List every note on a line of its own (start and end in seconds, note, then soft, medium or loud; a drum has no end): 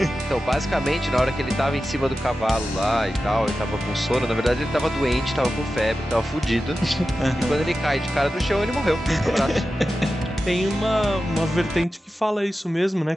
0.00 0.41 D1 medium
0.00 0.51 G2 loud
0.00 0.20 G3 medium
0.00 1.18 G3 medium
0.00 0.18 B3 medium
0.00 0.19 B3 medium
0.00 0.19 D4 medium
0.00 0.55 D4 loud
0.00 0.17 G4 medium
0.19 0.52 G3 medium
0.19 0.52 B3 medium
0.19 0.53 D4 medium
0.19 0.52 G4 medium
0.19 ride medium
0.52 0.80 G1 loud
0.52 1.18 G2 medium
0.52 1.18 D3 medium
0.52 0.85 G3 loud
0.52 0.85 B3 loud
0.52 0.85 D4 loud
0.52 1.52 E4 loud
0.52 0.84 G4 medium
0.52 kick loud
0.52 ride loud
0.85 1.13 G1 medium
0.85 1.17 G3 medium
0.85 1.17 B3 medium
0.85 1.18 D4 medium
0.85 1.18 G4 medium
0.85 ride medium
1.18 1.45 F1 medium
1.18 1.51 G3 medium
1.18 1.51 B3 medium
1.18 1.51 D4 medium
1.18 1.49 G4 medium
1.18 kick medium
1.18 ride medium
1.50 1.78 G1 loud
1.50 1.81 G3 medium
1.50 1.82 B3 medium
1.50 2.25 D4 loud
1.50 1.83 D4 medium
1.50 1.83 G4 medium
1.50 snare loud
1.50 ride loud
1.83 2.38 D1 medium
1.83 2.16 G3 medium
1.83 2.15 B3 medium
1.83 2.16 D4 medium
1.83 2.14 G4 medium
1.83 ride medium
2.16 2.48 G3 medium
2.16 2.47 B3 medium
2.16 2.49 D4 medium
2.16 2.47 G4 medium
2.16 ride medium
2.48 2.77 D1 loud
2.48 3.19 D2 medium
2.48 3.15 A2 loud
2.48 2.83 D3 loud
2.48 2.83 A3 medium
2.48 2.82 C4 loud
2.48 2.81 F4 loud
2.48 kick loud
2.48 crash loud
2.81 3.09 D1 medium
2.81 3.14 D3 medium
2.81 3.14 A3 medium
2.81 3.15 C4 medium
2.81 3.51 C4 medium
2.81 3.16 F4 medium
2.81 ride medium
3.14 3.42 C2 medium
3.14 3.48 D3 medium
3.14 3.47 A3 medium
3.14 3.47 C4 medium
3.14 3.46 F4 medium
3.14 kick medium
3.14 ride medium
3.48 3.75 D1 medium
3.48 3.79 D3 medium
3.48 3.79 A3 medium
3.48 3.80 C4 medium
3.48 4.48 D4 loud
3.48 3.81 F4 medium
3.48 snare loud
3.48 ride loud
3.80 4.35 A1 medium
3.80 4.13 D3 medium
3.80 4.13 A3 medium
3.80 4.12 C4 medium
3.80 4.12 F4 medium
3.80 ride medium
4.13 4.46 D3 medium
4.13 4.47 A3 medium
4.13 4.47 C4 medium
4.13 4.47 F4 medium
4.13 ride medium
4.46 4.73 D1 loud
4.46 5.12 D2 medium
4.46 5.12 A2 loud
4.46 4.80 D3 loud
4.46 4.79 A3 medium
4.46 4.79 C4 loud
4.46 5.47 E4 loud
4.46 4.78 F4 loud
4.46 kick loud
4.46 ride loud
4.79 5.06 D1 medium
4.79 5.10 D3 medium
4.79 5.11 A3 medium
4.79 5.12 C4 medium
4.79 5.12 F4 medium
4.79 ride medium
5.11 5.39 C2 medium
5.11 5.45 D3 medium
5.11 5.44 A3 medium
5.11 5.44 C4 medium
5.11 5.43 F4 medium
5.11 kick medium
5.11 ride medium
5.44 5.72 D1 loud
5.44 5.76 D3 medium
5.44 5.77 A3 medium
5.44 5.77 C4 medium
5.44 6.19 D4 loud
5.44 5.78 F4 medium
5.44 snare loud
5.44 ride loud
5.77 6.32 D1 medium
5.77 6.11 D3 medium
5.77 6.10 A3 medium
5.77 6.09 C4 medium
5.77 6.08 F4 loud
5.77 ride medium
6.10 6.42 D3 medium
6.10 6.42 A3 medium
6.10 6.41 C4 medium
6.10 6.41 F4 medium
6.10 ride medium
6.42 6.71 E1 loud
6.42 8.40 E2 loud
6.42 7.09 B2 loud
6.42 6.78 E3 medium
6.42 6.77 G3 loud
6.42 6.77 B3 loud
6.42 6.76 E4 loud
6.42 kick loud
6.42 ride loud
6.75 7.03 E1 loud
6.75 7.08 E3 medium
6.75 7.09 G3 medium
6.75 7.09 B3 medium
6.75 7.44 C4 loud
6.75 7.10 E4 medium
6.75 ride medium
7.08 7.36 D1 medium
7.08 7.43 E3 medium
7.08 7.41 G3 medium
7.08 7.41 B3 medium
7.08 7.41 E4 medium
7.08 kick medium
7.08 ride medium
7.41 7.69 E1 loud
7.41 7.74 E3 medium
7.41 7.74 G3 medium
7.41 7.74 B3 medium
7.41 8.43 D4 loud
7.41 7.76 E4 medium
7.41 snare loud
7.41 ride loud
7.74 8.29 B1 medium
7.74 8.09 E3 medium
7.74 8.07 G3 medium
7.74 8.07 B3 medium
7.74 8.07 E4 medium
7.74 ride medium
8.07 8.41 E3 medium
8.07 8.41 G3 medium
8.07 8.41 B3 medium
8.07 8.42 E4 medium
8.07 ride medium
8.40 8.68 E1 medium
8.40 9.06 E2 medium
8.40 9.07 B2 medium
8.40 8.75 E3 loud
8.40 8.74 G3 medium
8.40 8.73 B3 loud
8.40 9.41 E4 loud
8.40 8.73 E4 loud
8.40 kick loud
8.40 ride loud
8.73 9.00 E1 medium
8.73 9.05 E3 medium
8.73 9.05 G3 medium
8.73 9.06 B3 medium
8.73 9.07 E4 medium
8.73 ride medium
9.06 9.33 D1 medium
9.06 9.40 E3 medium
9.06 9.39 G3 medium
9.06 9.38 B3 medium
9.06 9.38 E4 medium
9.06 kick medium
9.06 ride medium
9.39 9.66 E1 medium
9.39 9.71 E3 medium
9.39 9.71 G3 medium
9.39 9.72 B3 medium
9.39 10.13 B3 loud
9.39 9.73 E4 medium
9.39 snare medium
9.55 high tom medium
9.71 10.26 B1 medium
9.71 10.06 E3 medium
9.71 10.04 G3 medium
9.71 10.04 B3 medium
9.71 10.04 E4 medium
9.88 snare medium
10.04 10.37 E3 medium
10.04 10.36 G3 medium
10.04 10.36 B3 medium
10.04 10.38 E4 medium
10.04 snare loud
10.22 floor tom medium
10.36 10.65 A1 loud
10.36 11.84 A2 medium
10.36 11.84 E3 loud
10.36 10.71 A3 loud
10.36 10.70 C4 medium
10.36 10.70 E4 medium
10.36 10.69 A4 medium
10.36 kick loud
10.36 ride loud
10.36 crash loud
10.69 10.98 A1 loud
10.69 11.01 A3 medium
10.69 11.02 C4 medium
10.69 11.37 C4 medium
10.69 11.03 E4 medium
10.69 11.03 A4 medium
10.69 ride medium
11.01 11.31 G1 medium
11.01 11.36 A3 medium
11.01 11.35 C4 medium
11.01 11.35 E4 medium
11.01 11.34 A4 medium
11.01 kick medium
11.01 ride medium
11.35 11.63 A1 loud
11.35 11.68 A3 medium
11.35 11.68 C4 medium
11.35 11.84 D4 loud
11.35 11.69 E4 medium
11.35 11.69 A4 medium
11.35 snare loud
11.35 ride loud
11.69 11.84 E1 medium
11.69 11.84 A3 medium
11.69 11.84 C4 medium
11.69 11.84 E4 loud
11.69 11.84 A4 medium
11.69 ride medium